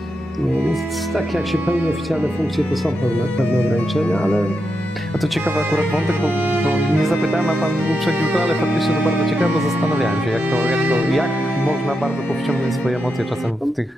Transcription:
0.00 0.52 D#2 soft
0.00 0.52 F#3 soft
0.00 0.47 F#4 medium
0.49 2.13 E2 soft
0.49 0.90 G#3 soft
0.49 1.31 E4 medium
0.49 0.92 G#4 medium
0.90 1.33 G#3 medium
0.90 1.30 B4 medium
1.30 1.74 F#3 medium
1.30 2.14 C#4 medium
1.30 2.15 E4 soft
1.72 2.13 E3 medium
2.13 2.97 F#2 medium
2.13 2.54 G#3 medium
2.13 2.94 B3 medium
2.13 2.56 G#4 medium
2.54 2.97 F#3 medium
2.54 2.95 A4 medium
2.94 5.36 G#2 medium
2.94 3.37 E3 medium
2.94 4.92 G#3 medium
2.94 3.40 B4 medium
3.38 4.56 E3 medium
3.38 3.80 D#5 medium
3.78 4.60 C#5 medium
4.58 4.96 F#3 medium
4.58 5.36 B4 medium
4.98 5.37 E3 medium
5.36 6.98 G#2 medium
5.36 5.79 D#3 medium
5.36 5.82 G#4 loud
5.36 5.77 C5 medium
5.76 6.19 F3 medium
5.76 6.19 A#4 medium
5.81 5.91 A#4 medium
5.90 6.01 G#4 medium
5.99 6.10 G4 medium
6.08 6.18 G#4 medium
6.17 6.58 G3 medium
6.17 6.97 F4 loud
6.17 6.98 G#4 medium
6.57 6.96 G#3 medium
6.96 7.80 C3 medium
6.96 7.81 G#3 medium
6.96 7.76 D#4 medium
6.96 7.37 C5 medium
7.38 7.81 C5 medium
7.77 10.28 A#2 medium
7.77 8.59 G3 medium
7.77 8.60 G4 loud
7.77 8.61 A#4 medium
8.58 8.98 G3 medium
8.58 9.39 D#4 loud
8.58 9.42 G4 medium
8.99 9.41 G3 medium
9.38 10.27 F3 medium
9.38 10.29 C#4 loud
9.38 9.85 A#4 medium
9.84 10.27 G4 medium
10.27 12.02 C3 medium
10.27 11.10 E3 medium
10.27 11.13 E4 medium
10.27 11.13 G4 loud
11.11 12.02 G3 medium
11.11 11.99 E4 medium
11.11 12.03 G4 medium
12.00 12.97 C#3 medium
12.00 12.95 F3 medium
12.00 12.93 A#3 medium
12.00 12.95 A#4 medium
12.95 13.52 C3 medium
12.95 13.52 F3 medium
12.95 13.52 C4 medium
12.95 13.52 G#4 medium

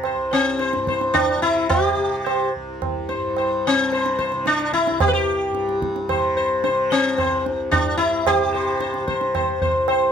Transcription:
0.00 0.14 C2 medium
0.00 0.75 G2 medium
0.00 1.37 C3 medium
0.00 tabla na medium
0.05 0.31 C5 soft
0.15 2.55 C2 medium
0.32 1.18 C4 medium
0.32 tabla na soft
0.59 0.86 C5 soft
0.59 tabla te medium
0.73 3.14 G2 medium
0.73 tabla te medium
0.87 1.14 C5 soft
0.87 tabla ke medium
1.01 tabla te medium
1.14 1.42 D4 medium
1.14 tabla na medium
1.14 tabla ge medium
1.37 1.96 C3 medium
1.42 1.69 E4 medium
1.42 tabla te medium
1.69 2.49 G4 medium
1.69 tabla na medium
1.69 tabla ge medium
1.96 3.74 C3 medium
2.26 2.52 C5 soft
2.26 tabla na medium
2.55 4.90 C2 medium
2.82 tabla na medium
2.82 tabla ge medium
3.09 3.35 C5 soft
3.09 tabla te medium
3.15 5.49 G2 medium
3.37 3.63 C5 soft
3.37 tabla na medium
3.67 4.50 C4 medium
3.74 4.33 C3 medium
3.92 4.17 C5 soft
3.92 tabla te medium
4.06 tabla te medium
4.19 4.44 C5 soft
4.19 tabla ke medium
4.32 6.07 C3 medium
4.32 tabla te medium
4.46 4.73 D4 medium
4.46 tabla te medium
4.60 tabla te medium
4.73 5.01 E4 medium
4.73 tabla ke medium
4.87 7.23 C2 medium
4.87 tabla te medium
5.00 5.07 G4 medium
5.00 tabla na medium
5.00 tabla ge medium
5.08 5.13 B4 medium
5.13 5.78 G4 medium
5.50 7.81 G2 medium
5.55 tabla te medium
5.69 tabla te medium
5.82 tabla ke medium
5.96 tabla te medium
6.07 6.66 C3 medium
6.07 6.35 C5 soft
6.07 tabla na medium
6.07 tabla ge medium
6.37 6.62 C5 soft
6.64 8.40 C3 medium
6.64 6.89 C5 soft
6.64 tabla te medium
6.91 7.75 C4 medium
6.91 tabla te medium
7.18 7.43 C5 soft
7.18 tabla na medium
7.18 tabla ge medium
7.23 9.58 C2 medium
7.46 tabla te medium
7.71 7.97 D4 medium
7.71 tabla na medium
7.71 tabla ge medium
7.81 10.12 G2 medium
7.97 8.27 E4 medium
7.97 tabla te medium
8.27 9.04 G4 medium
8.27 tabla na medium
8.27 tabla ge medium
8.40 8.98 C3 medium
8.55 8.79 C5 soft
8.80 9.06 C5 soft
8.80 tabla te medium
8.94 10.12 C3 medium
8.94 tabla te medium
9.07 9.33 C5 soft
9.07 tabla ke medium
9.21 tabla te medium
9.35 9.60 C5 soft
9.35 tabla na medium
9.35 tabla ge medium
9.58 10.12 C2 medium
9.58 9.87 C5 soft
9.58 tabla ge medium
9.88 10.12 C5 soft
9.88 tabla na medium

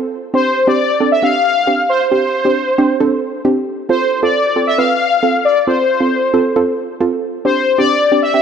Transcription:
0.00 0.14 C4 medium
0.00 0.14 F4 medium
0.00 0.14 A4 loud
0.34 0.52 C4 medium
0.34 0.52 D4 medium
0.34 0.52 G4 medium
0.34 0.68 C5 loud
0.67 0.86 C4 medium
0.67 0.86 D4 medium
0.67 0.85 G4 medium
0.67 1.09 D5 loud
1.00 1.13 C4 medium
1.00 1.13 D4 medium
1.00 1.13 A4 medium
1.12 1.23 E5 loud
1.22 1.47 C4 medium
1.22 1.47 D4 medium
1.22 1.47 G4 medium
1.22 1.91 F5 loud
1.67 1.91 C4 medium
1.67 1.92 D4 medium
1.67 1.92 G4 medium
1.89 2.10 C5 medium
2.11 2.30 C4 medium
2.11 2.30 D4 medium
2.11 2.30 G4 medium
2.11 3.41 C5 loud
2.45 2.63 C4 medium
2.45 2.63 D4 medium
2.45 2.63 G4 medium
2.78 2.90 C4 medium
2.78 2.90 D4 medium
2.78 2.90 G4 loud
3.00 3.25 C4 medium
3.00 3.25 D4 medium
3.00 3.25 A4 loud
3.45 3.69 C4 medium
3.45 3.69 D4 medium
3.45 3.69 G4 loud
3.89 4.08 C4 medium
3.89 4.08 F4 medium
3.89 4.08 A4 medium
3.89 4.20 C5 loud
4.23 4.41 C4 medium
4.23 4.41 F4 medium
4.23 4.41 A4 medium
4.23 4.69 D5 loud
4.56 4.68 C4 medium
4.56 4.68 F4 medium
4.56 4.68 A4 medium
4.67 4.79 E5 loud
4.78 5.03 C4 medium
4.78 5.03 F4 medium
4.78 5.03 B4 medium
4.78 5.47 F5 loud
5.23 5.47 C4 medium
5.23 5.47 F4 medium
5.23 5.47 A4 medium
5.45 5.68 D5 loud
5.67 5.85 C4 medium
5.67 5.86 F4 medium
5.67 5.85 A4 medium
5.67 6.96 C5 loud
6.00 6.19 C4 medium
6.00 6.19 F4 medium
6.00 6.19 A4 medium
6.34 6.46 C4 medium
6.34 6.46 F4 medium
6.34 6.46 A4 loud
6.56 6.80 C4 medium
6.56 6.80 F4 medium
6.56 6.80 A4 loud
7.00 7.25 C4 medium
7.00 7.25 F4 medium
7.00 7.25 A4 loud
7.45 7.63 C4 medium
7.45 7.63 D4 medium
7.45 7.63 G4 medium
7.45 7.79 C5 loud
7.78 7.97 C4 medium
7.78 7.97 D4 medium
7.78 7.97 G4 medium
7.78 8.19 D5 loud
8.12 8.24 C4 medium
8.12 8.24 D4 medium
8.12 8.24 G4 medium
8.22 8.41 E5 loud
8.34 8.41 C4 medium
8.34 8.41 D4 medium
8.34 8.41 G4 medium

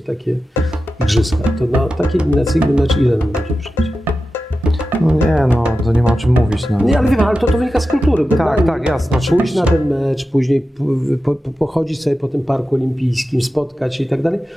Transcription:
0.56 bombo low medium
0.56 cowbell medium
0.56 djembe slap soft
0.56 djembe tone medium
0.56 djembe bass medium
0.56 low conga medium
0.72 bombo rim soft
0.72 djembe slap medium
0.72 djembe tone medium
0.87 djembe slap medium
1.01 bombo rim medium
1.01 cowbell medium
1.01 djembe tone medium
1.01 high conga soft
1.17 djembe slap soft
1.17 djembe slap medium
1.17 djembe bass medium
1.17 low conga medium
1.32 djembe slap medium
1.32 djembe tone medium
1.44 bombo low medium
1.44 cowbell soft
1.44 djembe slap medium
1.44 djembe slap soft
1.44 high conga medium
1.61 djembe tone medium
1.74 bombo rim medium
1.74 djembe slap medium
1.74 djembe tone medium
1.74 low conga medium
1.74 djembe bass medium
1.90 djembe slap medium
1.90 high conga soft
2.03 bombo rim soft
2.03 cowbell soft
2.03 djembe tone medium
2.19 bombo low medium
2.19 djembe slap medium
2.33 bombo rim soft
2.33 djembe slap soft
2.33 djembe tone medium
2.33 djembe bass medium
2.33 low conga medium
2.47 cowbell medium
2.47 djembe tone medium
2.47 high conga soft
2.61 bombo rim medium
2.61 djembe slap medium
2.61 high conga medium
2.77 bombo rim soft
2.77 djembe tone loud
2.90 bombo low medium
2.90 cowbell medium
2.90 djembe slap medium
2.90 djembe slap soft
2.90 low conga medium
2.90 djembe bass medium
3.06 bombo rim soft
3.06 djembe tone medium
3.21 djembe slap medium
3.21 djembe tone medium
3.35 bombo rim medium
3.35 cowbell medium
3.35 djembe slap medium
3.35 high conga soft
3.50 djembe slap soft
3.50 low conga medium
3.50 djembe bass medium
3.66 djembe slap medium
3.77 bombo low medium
3.77 cowbell soft
3.77 djembe slap soft
3.77 high conga medium
3.93 bombo rim soft
3.93 djembe tone medium
4.07 bombo rim medium
4.07 djembe slap medium
4.07 low conga medium
4.07 djembe bass medium
4.23 high conga soft
4.35 bombo rim soft
4.35 cowbell medium
4.50 bombo low medium
4.50 djembe slap medium
4.63 bombo rim soft
4.63 djembe slap soft
4.63 djembe tone loud
4.63 djembe tone medium
4.63 low conga medium
4.63 djembe bass medium
4.79 cowbell soft
4.79 djembe slap medium
4.79 high conga soft
4.92 bombo rim medium
4.92 djembe slap medium
4.92 high conga medium
5.08 bombo rim soft
5.08 djembe tone medium
5.21 bombo low medium
5.21 cowbell medium
5.21 djembe slap medium
5.21 djembe slap soft
5.21 low conga medium
5.21 djembe bass medium
5.37 bombo rim soft
5.37 djembe tone medium
5.51 djembe slap medium
5.51 djembe tone medium
5.65 bombo rim medium
5.65 cowbell soft
5.65 djembe slap medium
5.65 high conga soft
5.79 djembe slap soft
5.79 low conga medium
5.79 djembe bass medium
5.95 djembe slap medium
5.95 djembe tone medium
6.06 bombo low medium
6.06 cowbell soft
6.06 djembe slap soft
6.06 djembe slap medium
6.06 high conga medium
6.23 bombo rim soft
6.23 djembe tone medium
6.36 bombo rim medium
6.36 djembe slap medium
6.36 djembe tone medium
6.36 low conga medium
6.36 djembe bass medium
6.51 djembe slap medium
6.51 high conga soft
6.63 bombo rim soft
6.63 cowbell soft
6.79 bombo low medium
6.79 djembe slap medium
6.79 djembe tone medium
6.91 djembe slap soft
6.91 djembe tone medium
6.91 low conga medium
6.91 djembe bass medium
6.93 bombo rim soft
6.93 djembe slap medium
7.06 cowbell soft
7.06 high conga soft
7.06 djembe tone medium
7.19 bombo rim medium
7.19 djembe slap medium
7.19 high conga medium
7.19 djembe tone medium
7.35 bombo rim soft
7.35 djembe slap medium
7.47 bombo rim soft
7.47 bombo low medium
7.47 cowbell medium
7.47 djembe tone loud
7.47 djembe bass medium
7.47 low conga medium
7.62 high conga soft
7.76 djembe slap medium
7.76 djembe tone loud
7.90 bombo rim medium
7.90 cowbell soft
7.90 djembe slap soft
7.90 high conga soft
8.02 djembe slap soft
8.02 djembe tone loud
8.02 low conga medium
8.02 djembe bass medium
8.16 djembe slap medium
8.31 bombo low medium
8.31 cowbell soft
8.31 high conga medium
8.31 djembe tone medium
8.45 djembe tone medium
8.57 bombo rim medium
8.57 djembe slap medium
8.57 djembe tone medium
8.57 djembe bass medium
8.57 low conga medium
8.73 bombo rim soft
8.85 bombo rim soft
8.85 cowbell soft
8.85 djembe slap medium
8.85 high conga soft
8.99 bombo low medium
8.99 djembe slap soft
9.12 bombo rim soft
9.12 djembe slap soft
9.12 djembe slap loud
9.12 high conga soft
9.12 djembe tone medium
9.12 low conga medium
9.12 djembe bass medium
9.27 cowbell soft
9.38 bombo rim medium
9.38 djembe slap medium
9.38 high conga medium
9.55 djembe slap soft
9.66 bombo low medium
9.66 cowbell medium
9.66 djembe slap loud
9.66 low conga medium
9.66 djembe bass medium

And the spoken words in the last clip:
takie igrzyska, to na taki eliminacyjny mecz ile nam ludzi przyjdzie? No nie, no to nie ma o czym mówić. No. Nie, ale wiem, ale to, to wynika z kultury. Bo Tak, tak, Pójść oczywiście. na ten mecz, później po, po, pochodzić sobie po tym parku olimpijskim, spotkać się i tak dalej,